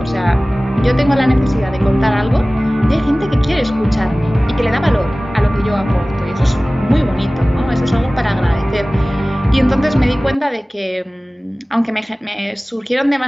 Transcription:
Already playing: overdriven electric guitar D#3 A#3 D#4 G4, tonewheel organ A#4 D#5 G5 D#6
0.00 picked electric bass A#2, closed hi-hat
0.24 picked electric bass C2, overdriven electric guitar C3 D#3 G3 C4 D#4 G4, tonewheel organ C5 D#5 D#6, kick, closed hi-hat
0.51 picked electric bass C2, closed hi-hat
0.77 picked electric bass C2, kick, snare, closed hi-hat
1.03 picked electric bass C3, closed hi-hat
1.29 picked electric bass G2, kick, closed hi-hat
1.53 picked electric bass C2, overdriven electric guitar C3 D#3 G3 C4 G4, closed hi-hat
1.78 overdriven electric guitar C3 D#3 G3 C4 G4, picked electric bass C3, kick, snare, closed hi-hat
2.04 picked electric bass A#1, snare, closed hi-hat
2.29 picked electric bass D2, overdriven electric guitar D3 A3 D4 F#4, tonewheel organ A4 D5 F#5 D6, kick, closed hi-hat
2.55 picked electric bass D2, closed hi-hat
2.82 picked electric bass D2, kick, snare, closed hi-hat
3.08 closed hi-hat
3.22 snare
3.33 picked electric bass D2, kick, closed hi-hat
3.57 overdriven electric guitar D3 A3 D4 F#4, closed hi-hat
3.83 picked electric bass D2, overdriven electric guitar D3 A3 D4 F#4, kick, snare, closed hi-hat
4.09 picked electric bass A1, snare, closed hi-hat
4.33 picked electric bass G1, overdriven electric guitar G2 D3 G3 A#3 D4 A#4, tonewheel organ A#4 F5 G5 D6, kick, closed hi-hat, crash, tambourine
4.60 picked electric bass G1, overdriven electric guitar A#3 D4 A#4, closed hi-hat
4.72 tambourine
4.84 picked electric bass G1, overdriven electric guitar G3 A#3 D4 A#4, kick, snare, closed hi-hat, tambourine
5.00 closed hi-hat
5.11 picked electric bass G1, overdriven electric guitar G3 A#3 D4 A#4, closed hi-hat, tambourine
5.37 picked electric bass F1, kick, closed hi-hat, tambourine
5.50 tambourine
5.62 picked electric bass G1, overdriven electric guitar A#3 D4 A#4, closed hi-hat, tambourine
5.75 tambourine
5.86 picked electric bass G1, overdriven electric guitar G2 D3 G3 A#3 D4 A#4, kick, closed hi-hat, tambourine
5.90 snare
6.02 closed hi-hat
6.12 picked electric bass G1, overdriven electric guitar G3 A#3 D4 A#4, closed hi-hat, tambourine
6.26 closed hi-hat, tambourine
6.37 picked electric bass F1, overdriven electric guitar F3 C4 D#4 A4, tonewheel organ C5 A5 D#6, kick, closed hi-hat, tambourine
6.64 picked electric bass F1, overdriven electric guitar C4 D#4 A4, closed hi-hat, tambourine
6.77 tambourine
6.88 picked electric bass F1, overdriven electric guitar F3 C4 D#4 A4, kick, snare, closed hi-hat, tambourine
7.15 picked electric bass F1, overdriven electric guitar C4 D#4 A4, closed hi-hat, tambourine
7.40 picked electric bass D#2, kick, closed hi-hat, tambourine
7.53 tambourine
7.66 picked electric bass F1, overdriven electric guitar C4 D#4 A4, closed hi-hat, tambourine
7.78 tambourine
7.91 picked electric bass F1, overdriven electric guitar F3 C4 D#4 A4, kick, snare, closed hi-hat, tambourine
8.16 picked electric bass A1, overdriven electric guitar C4 D#4 A4, closed hi-hat, tambourine
8.29 closed hi-hat, tambourine
8.41 picked electric bass G1, overdriven electric guitar G2 D3 G3 A#3 D4 A#4, tonewheel organ A#4 G5 D6, kick, closed hi-hat, tambourine
8.67 picked electric bass G1, overdriven electric guitar A#3 D4 A#4, closed hi-hat, tambourine
8.79 tambourine
8.92 picked electric bass G1, overdriven electric guitar G3 A#3 D4 A#4, kick, snare, closed hi-hat, tambourine
9.06 closed hi-hat
9.18 picked electric bass G1, overdriven electric guitar G3 A#3 D4 A#4, closed hi-hat, tambourine
9.44 picked electric bass F1, kick, closed hi-hat, tambourine
9.56 tambourine
9.69 picked electric bass G1, overdriven electric guitar A#3 D4 A#4, closed hi-hat, tambourine
9.82 tambourine
9.94 picked electric bass G1, overdriven electric guitar G2 D3 G3 A#3 D4 A#4, kick, snare, closed hi-hat, tambourine
10.08 closed hi-hat
10.19 picked electric bass G1, overdriven electric guitar G3 A#3 D4 A#4, snare, closed hi-hat, tambourine

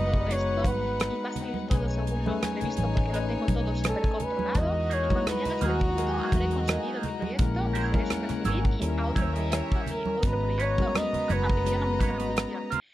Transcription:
Already playing: fingered electric bass F#1, tine electric piano G#3 B3 D#4 F#4 B4, violin section D#4 B4 F#5, flugelhorn D#5
0.14 kick
0.28 tine electric piano G#3 B3 D#4 F#4 B4, flugelhorn C#5, closed hi-hat, muted conga
0.64 fingered electric bass G#1, flugelhorn B4, kick, closed hi-hat, high conga
1.00 cross-stick, closed hi-hat, muted conga
1.36 closed hi-hat, muted conga, low conga
1.54 high conga
1.70 fingered electric bass B1, tine electric piano A3 C#4 D#4 G#4 B4, violin section D#4 C#5 G#5, kick, closed hi-hat, low conga
2.07 closed hi-hat, muted conga
2.26 tine electric piano A3 C#4 D#4 G#4 B4, high conga
2.43 cross-stick, closed hi-hat, high conga
2.61 muted fingered electric bass stroke, closed hi-hat, low conga
2.77 fingered electric bass A1, closed hi-hat, high conga
2.97 kick
3.12 tine electric piano A3 C#4 D#4 B4 G#5, closed hi-hat
3.48 fingered electric bass B1, kick, closed hi-hat, high conga
3.84 cross-stick, closed hi-hat, high conga
3.89 flugelhorn A4
4.04 kick
4.20 closed hi-hat, muted conga, low conga
4.24 flugelhorn B4
4.39 high conga
4.54 fingered electric bass E2, tine electric piano G#3 D#4 E4 F#4 A#4, violin section F#4 D#5 A#5, kick, closed hi-hat, low conga
4.59 flugelhorn D#5
4.90 clean electric guitar A#3 D#4 G#4, flugelhorn C#5, closed hi-hat
5.09 tine electric piano G#3 D#4 E4 F#4 B4, kick, high conga
5.26 flugelhorn B4, muted clean electric guitar stroke, cross-stick, closed hi-hat, muted conga, high conga
5.45 muted fingered electric bass stroke, muted clean electric guitar stroke, cross-stick, closed hi-hat, low conga
5.61 fingered electric bass D#2, clean electric guitar A#3 D#4 G#4, closed hi-hat, high conga
5.66 flugelhorn F#4
5.81 muted clean electric guitar stroke, kick
5.97 tine electric piano F#3 D#4 F#4 G#4 A#4, clean electric guitar A#3 D#4 G#4, closed hi-hat, muted conga
6.04 tine electric piano G#3
6.32 fingered electric bass E2, kick, closed hi-hat, muted conga, high conga
6.51 muted clean electric guitar stroke, closed hi-hat
6.68 clean electric guitar A#3 D#4 G#4, cross-stick, closed hi-hat
7.03 muted clean electric guitar stroke, closed hi-hat, low conga
7.22 muted clean electric guitar stroke, high conga
7.39 fingered electric bass A#1, tine electric piano G#3 A#3 C#4 E4 A#4, violin section C#4 A#4 F#5, kick, closed hi-hat, low conga
7.73 clean electric guitar E4 G#4 C#5, closed hi-hat, muted conga
7.93 tine electric piano G#3 A#3 C#4 E4 A#4, kick, high conga
8.10 muted clean electric guitar stroke, cross-stick, closed hi-hat, high conga
8.29 muted clean electric guitar stroke, muted fingered electric bass stroke, cross-stick, closed hi-hat, low conga
8.45 fingered electric bass G#1, clean electric guitar E4 G#4 C#5, closed hi-hat, muted conga, high conga
8.65 muted clean electric guitar stroke, kick
8.80 fingered electric bass D#2, tine electric piano D#3 G3 C#4 E4 A4, violin section C#4 A#4 E5, muted clean electric guitar stroke, closed hi-hat, muted conga
8.89 tine electric piano A#4
9.00 muted clean electric guitar stroke
9.16 fingered electric bass D#2, clean electric guitar E4 G4 C#5, kick, closed hi-hat, muted conga, high conga
9.36 clean electric guitar E4 G4 D#5, closed hi-hat
9.51 clean electric guitar E4 G4 C#5, cross-stick, closed hi-hat, muted conga
9.72 kick
9.87 muted clean electric guitar stroke, closed hi-hat, muted conga, low conga
9.91 flugelhorn A#4
10.05 muted clean electric guitar stroke, high conga
10.23 fingered electric bass G#1, tine electric piano G#3 B3 C#4 F#4 B4, violin section B3 D#5 A#5, flugelhorn B4, kick, closed hi-hat, low conga
10.58 clean electric guitar F#4 B4 C#5, flugelhorn C#5, closed hi-hat
10.77 tine electric piano G#3 B3 C#4 F#4 A#4, kick, high conga
10.94 flugelhorn D#5, muted clean electric guitar stroke, cross-stick, closed hi-hat, high conga
11.13 muted clean electric guitar stroke, muted fingered electric bass stroke, closed hi-hat, low conga
11.28 fingered electric bass F#1, clean electric guitar F#4 B4 C#5, closed hi-hat, muted conga, high conga
11.33 flugelhorn B4
11.48 muted clean electric guitar stroke, kick
11.64 tine electric piano G#3 B3 C#4 F#4 B4, muted clean electric guitar stroke, closed hi-hat, muted conga
11.83 muted clean electric guitar stroke
12.00 fingered electric bass G#1, clean electric guitar F#4 B4 C#5, kick, closed hi-hat, high conga
12.18 clean electric guitar F#4 B4 D#5, closed hi-hat
12.35 muted clean electric guitar stroke, cross-stick, closed hi-hat, muted conga
12.54 muted clean electric guitar stroke
12.70 clean electric guitar F#4 B4 C#5, closed hi-hat, low conga

